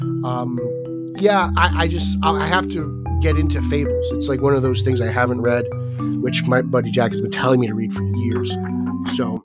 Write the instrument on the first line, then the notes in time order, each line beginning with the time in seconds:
marimba
Already playing: C3
0.02 E4
0.30 B3
0.58 B4
0.85 E4
1.15 G3
1.42 E2
1.70 D4
1.98 G3
2.25 G4
2.53 D4
2.79 B2
3.06 E2
3.32 D4
3.59 B3
3.85 B4
4.11 D4
4.39 B2
4.65 G2
4.93 F#4
5.19 B3
5.45 B4
5.72 B2
5.99 A3 D4
6.27 E3
6.56 C#4
6.84 G3
7.11 G4
7.40 C#4
7.69 G3
7.96 G2
8.14 B3
8.32 F#4
8.50 F#3
8.69 B3
8.87 C4
9.06 B3
9.23 F#3